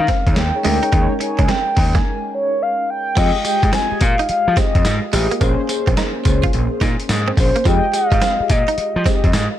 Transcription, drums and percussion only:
0.08 kick loud
0.08 snare medium
0.08 closed hi-hat medium
0.27 kick medium
0.27 closed hi-hat medium
0.36 snare loud
0.36 closed hi-hat medium
0.65 open hi-hat medium
0.83 closed hi-hat soft
0.93 kick loud
0.93 closed hi-hat medium
1.21 closed hi-hat medium
1.39 kick loud
1.39 closed hi-hat medium
1.49 snare loud
1.49 closed hi-hat medium
1.77 kick medium
1.77 open hi-hat medium
1.95 kick medium
1.95 snare medium
1.95 closed hi-hat soft
3.17 kick loud
3.17 closed hi-hat medium
3.17 crash loud
3.17 tambourine medium
3.45 closed hi-hat medium
3.45 tambourine medium
3.63 kick loud
3.63 closed hi-hat medium
3.73 snare loud
3.73 closed hi-hat medium
3.73 tambourine medium
4.01 kick loud
4.01 closed hi-hat medium
4.01 tambourine medium
4.19 closed hi-hat soft
4.29 closed hi-hat medium
4.57 kick loud
4.57 snare medium
4.57 closed hi-hat medium
4.57 tambourine medium
4.75 kick medium
4.75 closed hi-hat medium
4.85 snare loud
4.85 closed hi-hat medium
4.85 tambourine loud
5.13 open hi-hat medium
5.13 tambourine medium
5.31 closed hi-hat medium
5.41 kick loud
5.41 closed hi-hat medium
5.41 tambourine medium
5.69 closed hi-hat medium
5.69 tambourine medium
5.87 kick loud
5.87 closed hi-hat medium
5.97 snare loud
5.97 closed hi-hat medium
5.97 tambourine medium
6.25 kick medium
6.25 closed hi-hat medium
6.25 tambourine medium
6.43 kick loud
6.43 closed hi-hat medium
6.53 closed hi-hat medium
6.81 kick loud
6.81 snare medium
6.81 closed hi-hat medium
6.81 tambourine medium
7.00 closed hi-hat medium
7.09 snare loud
7.09 closed hi-hat medium
7.09 tambourine loud
7.37 kick loud
7.37 open hi-hat medium
7.37 tambourine medium
7.56 closed hi-hat medium
7.65 kick loud
7.65 closed hi-hat medium
7.65 tambourine medium
7.94 closed hi-hat medium
7.94 tambourine medium
8.12 kick loud
8.12 closed hi-hat medium
8.22 snare loud
8.22 closed hi-hat medium
8.22 tambourine medium
8.50 kick medium
8.50 closed hi-hat medium
8.50 tambourine medium
8.68 closed hi-hat medium
8.78 closed hi-hat medium
9.06 kick loud
9.06 snare medium
9.06 closed hi-hat medium
9.06 tambourine medium
9.24 kick medium
9.24 closed hi-hat medium
9.33 snare loud
9.33 closed hi-hat medium
9.33 tambourine loud

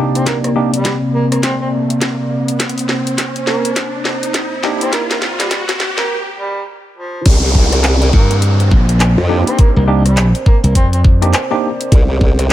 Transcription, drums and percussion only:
0.15 closed hi-hat medium
0.26 kick medium
0.26 snare medium
0.26 closed hi-hat medium
0.44 cross-stick medium
0.44 closed hi-hat soft
0.74 closed hi-hat medium
0.85 kick loud
0.85 snare medium
0.85 closed hi-hat medium
1.32 cross-stick medium
1.32 closed hi-hat medium
1.43 kick medium
1.43 snare medium
1.43 closed hi-hat medium
1.90 closed hi-hat medium
2.01 kick loud
2.01 snare medium
2.01 closed hi-hat medium
2.48 closed hi-hat medium
2.60 kick medium
2.60 snare medium
2.60 closed hi-hat medium
2.69 closed hi-hat medium
2.78 closed hi-hat soft
2.79 closed hi-hat soft
2.89 snare medium
3.07 closed hi-hat medium
3.18 kick medium
3.18 snare medium
3.18 closed hi-hat medium
3.36 closed hi-hat soft
3.47 snare medium
3.65 closed hi-hat medium
3.76 kick loud
3.76 snare medium
3.76 closed hi-hat medium
4.05 snare medium
4.23 closed hi-hat medium
4.34 kick loud
4.34 snare medium
4.34 closed hi-hat medium
4.63 snare medium
4.81 closed hi-hat medium
4.93 kick medium
4.93 snare medium
4.93 closed hi-hat medium
5.11 snare medium
5.11 closed hi-hat soft
5.22 snare medium
5.40 snare medium
5.40 closed hi-hat medium
5.51 kick loud
5.51 snare medium
5.51 closed hi-hat medium
5.69 snare medium
5.69 closed hi-hat soft
5.80 snare loud
5.98 snare medium
7.26 kick loud
7.26 closed hi-hat medium
7.26 crash loud
7.55 kick medium
7.72 cross-stick soft
7.72 closed hi-hat medium
7.84 clap loud
7.84 closed hi-hat medium
8.02 closed hi-hat soft
8.13 kick loud
8.31 closed hi-hat medium
8.42 closed hi-hat medium
8.60 cross-stick soft
8.60 closed hi-hat soft
8.68 kick loud
8.68 cross-stick soft
8.77 cross-stick soft
8.89 closed hi-hat medium
9.00 clap loud
9.00 closed hi-hat medium
9.18 cross-stick soft
9.47 closed hi-hat medium
9.59 kick loud
9.59 closed hi-hat medium
10.06 cross-stick soft
10.06 closed hi-hat medium
10.17 clap loud
10.17 closed hi-hat medium
10.35 closed hi-hat soft
10.46 kick loud
10.64 closed hi-hat medium
10.75 kick medium
10.75 closed hi-hat medium
10.93 closed hi-hat soft
11.04 kick loud
11.22 cross-stick medium
11.22 closed hi-hat medium
11.33 clap loud
11.33 closed hi-hat medium
11.51 cross-stick soft
11.81 closed hi-hat medium
11.92 kick loud
11.92 closed hi-hat medium
12.21 kick medium
12.39 cross-stick soft
12.39 closed hi-hat medium

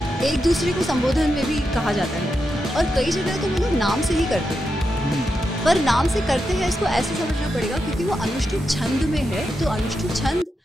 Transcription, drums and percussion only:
0.05 crash medium
0.20 snare loud
0.20 crash medium
0.36 kick medium
0.36 crash medium
0.43 kick medium
0.51 kick medium
0.51 crash medium
0.68 crash medium
0.81 snare loud
0.81 crash medium
0.98 crash medium
1.12 kick loud
1.12 crash medium
1.28 crash medium
1.43 snare loud
1.43 crash medium
1.58 kick medium
1.58 crash medium
1.65 kick medium
1.73 kick medium
1.73 crash medium
1.88 crash medium
2.03 snare loud
2.03 crash medium
2.18 crash medium
2.33 kick loud
2.33 crash medium
2.49 crash medium
2.65 snare loud
2.65 crash medium
2.80 kick medium
2.80 crash medium
2.88 kick medium
2.96 kick medium
2.96 crash medium
3.12 crash medium
3.26 snare loud
3.26 crash medium
3.42 crash medium
3.57 kick loud
3.57 crash medium
3.73 crash medium
3.88 snare loud
3.88 crash medium
4.04 kick medium
4.04 crash medium
4.12 kick medium
4.19 kick medium
4.19 crash medium
4.34 crash medium
4.50 snare loud
4.50 crash medium
4.66 crash medium
4.81 kick loud
4.81 crash medium
4.97 crash medium
5.12 snare loud
5.12 crash medium
5.27 kick medium
5.27 crash medium
5.35 kick medium
5.42 kick loud
5.42 crash medium
5.58 crash medium
5.74 snare medium
5.90 floor tom medium
6.05 kick medium
6.05 crash loud
6.37 snare loud
6.37 open hi-hat medium
6.52 kick medium
6.67 kick medium
6.67 snare medium
6.99 snare medium
7.14 snare medium
7.29 kick loud
7.29 crash loud
7.46 open hi-hat medium
7.62 snare loud
7.62 open hi-hat medium
7.77 kick medium
7.77 open hi-hat medium
7.93 kick medium
7.93 open hi-hat medium
8.10 open hi-hat medium
8.25 snare loud
8.25 open hi-hat medium
8.39 kick loud
8.39 open hi-hat medium
8.55 open hi-hat medium
8.71 open hi-hat medium
8.86 snare loud
8.86 open hi-hat medium
9.01 kick medium
9.01 open hi-hat medium
9.17 kick medium
9.17 open hi-hat medium
9.33 open hi-hat medium
9.48 snare loud
9.48 open hi-hat medium
9.63 kick medium
9.63 open hi-hat medium
9.79 kick medium
9.79 open hi-hat medium
9.94 open hi-hat medium
10.09 snare loud
10.09 open hi-hat medium
10.26 kick medium
10.26 open hi-hat medium

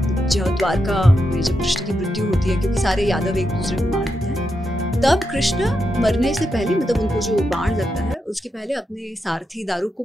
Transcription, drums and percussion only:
0.02 mid tom medium
0.02 cabasa soft
0.17 open hi-hat soft
0.17 cabasa soft
0.32 kick medium
0.32 cabasa medium
0.45 kick loud
0.45 open hi-hat medium
0.45 cabasa soft
0.60 finger snap loud
0.60 cabasa soft
0.74 mid tom medium
0.74 open hi-hat soft
0.74 cabasa soft
0.88 cabasa medium
1.03 open hi-hat medium
1.03 cabasa soft
1.17 cabasa soft
1.32 open hi-hat soft
1.32 cabasa soft
1.47 kick loud
1.47 mid tom medium
1.47 cabasa medium
1.62 open hi-hat medium
1.62 cabasa soft
1.76 finger snap loud
1.76 cabasa soft
1.90 kick medium
1.90 open hi-hat soft
2.05 cabasa medium
2.18 mid tom medium
2.18 open hi-hat medium
2.18 cabasa soft
2.33 kick loud
2.33 cabasa soft
2.48 open hi-hat soft
2.48 cabasa soft
2.63 cabasa medium
2.77 kick loud
2.77 mid tom medium
2.77 open hi-hat medium
2.77 cabasa soft
2.91 finger snap loud
2.91 cabasa soft
3.06 open hi-hat soft
3.06 cabasa soft
3.21 cabasa medium
3.35 open hi-hat medium
3.35 cabasa soft
3.49 mid tom medium
3.49 cabasa soft
3.64 open hi-hat soft
3.64 cabasa soft
3.78 kick loud
3.78 cabasa medium
3.93 open hi-hat medium
3.93 cabasa soft
4.03 finger snap loud
4.03 cabasa soft
4.07 cabasa soft
4.12 cabasa soft
4.21 mid tom medium
4.21 open hi-hat soft
4.26 mid tom medium
4.30 mid tom soft
4.35 mid tom soft
4.35 cabasa medium
4.40 mid tom soft
4.44 mid tom soft
4.49 open hi-hat medium
4.49 cabasa soft
4.64 cabasa soft
4.79 open hi-hat soft
4.79 cabasa soft
4.93 kick medium
4.93 mid tom medium
4.93 cabasa medium
5.03 cabasa medium
5.07 kick loud
5.07 open hi-hat medium
5.07 cabasa soft
5.12 cabasa soft
5.22 finger snap loud
5.22 cabasa soft
5.36 open hi-hat soft
5.36 cabasa soft
5.51 cabasa medium
5.65 mid tom medium
5.65 open hi-hat medium
5.65 cabasa soft
5.80 cabasa soft
5.94 open hi-hat soft
5.94 cabasa soft
6.08 kick loud
6.08 cabasa medium
6.23 open hi-hat medium
6.23 cabasa soft
6.37 finger snap loud
6.37 mid tom medium
6.37 cabasa soft
6.52 kick medium
6.52 open hi-hat soft
6.66 cabasa medium
6.81 open hi-hat medium
6.81 cabasa soft
6.95 kick loud
6.95 cabasa soft
7.09 mid tom medium
7.09 open hi-hat soft
7.24 cabasa medium
7.38 kick loud
7.38 open hi-hat medium
7.38 cabasa soft
7.52 finger snap loud
7.52 cabasa soft
7.67 open hi-hat soft
7.67 cabasa soft
7.81 mid tom medium
7.81 cabasa medium
7.96 open hi-hat medium
7.96 cabasa soft
8.11 cabasa soft

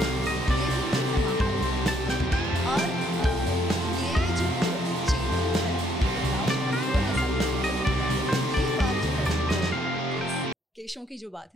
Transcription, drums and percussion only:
0.00 snare loud
0.00 open hi-hat medium
0.00 tambourine medium
0.24 open hi-hat medium
0.24 tambourine medium
0.35 tambourine soft
0.45 kick loud
0.45 open hi-hat medium
0.45 tambourine soft
0.70 open hi-hat medium
0.70 tambourine medium
0.82 tambourine soft
0.93 snare loud
0.93 open hi-hat medium
0.93 tambourine medium
1.17 kick medium
1.17 open hi-hat medium
1.28 tambourine medium
1.40 kick loud
1.40 open hi-hat medium
1.62 open hi-hat medium
1.62 tambourine medium
1.76 tambourine soft
1.86 snare loud
1.86 open hi-hat medium
1.86 tambourine loud
2.08 snare medium
2.08 tambourine medium
2.20 floor tom loud
2.20 tambourine soft
2.32 kick loud
2.32 crash medium
2.32 tambourine soft
2.44 tambourine soft
2.55 open hi-hat medium
2.55 tambourine medium
2.77 snare loud
2.77 open hi-hat medium
2.77 tambourine medium
3.01 open hi-hat medium
3.01 tambourine soft
3.13 tambourine medium
3.24 kick loud
3.24 open hi-hat medium
3.24 tambourine soft
3.46 open hi-hat medium
3.46 tambourine medium
3.70 snare loud
3.70 open hi-hat medium
3.70 tambourine medium
3.81 tambourine soft
3.93 open hi-hat medium
3.93 tambourine medium
4.05 tambourine soft
4.16 kick loud
4.16 open hi-hat medium
4.16 tambourine soft
4.30 tambourine soft
4.39 open hi-hat medium
4.39 tambourine medium
4.62 snare loud
4.62 open hi-hat medium
4.62 tambourine medium
4.85 open hi-hat medium
4.85 tambourine soft
4.96 tambourine medium
5.07 kick loud
5.07 open hi-hat medium
5.07 tambourine soft
5.32 open hi-hat medium
5.54 snare loud
5.54 open hi-hat medium
5.54 tambourine loud
5.66 tambourine soft
5.79 open hi-hat medium
5.79 tambourine medium
5.89 tambourine soft
6.01 kick loud
6.01 open hi-hat medium
6.01 tambourine soft
6.15 tambourine soft
6.25 open hi-hat medium
6.25 tambourine medium
6.47 snare loud
6.47 open hi-hat medium
6.47 tambourine loud
6.72 open hi-hat medium
6.72 tambourine soft
6.83 tambourine medium
6.94 kick loud
6.94 open hi-hat medium
6.94 tambourine soft
7.18 open hi-hat medium
7.18 tambourine medium
7.40 snare loud
7.40 open hi-hat medium
7.40 tambourine loud
7.64 open hi-hat medium
7.64 tambourine medium
7.77 tambourine soft
7.87 kick loud
7.87 open hi-hat medium
8.00 tambourine soft
8.10 open hi-hat medium
8.10 tambourine medium
8.23 tambourine soft
8.32 snare loud
8.32 open hi-hat medium
8.32 tambourine medium
8.57 kick medium
8.57 open hi-hat medium
8.57 tambourine soft
8.67 tambourine medium
8.80 kick loud
8.80 open hi-hat medium
8.91 tambourine soft
9.03 open hi-hat medium
9.03 tambourine medium
9.15 tambourine soft
9.25 snare medium
9.25 tambourine loud
9.50 snare medium
9.50 tambourine medium
9.63 snare medium

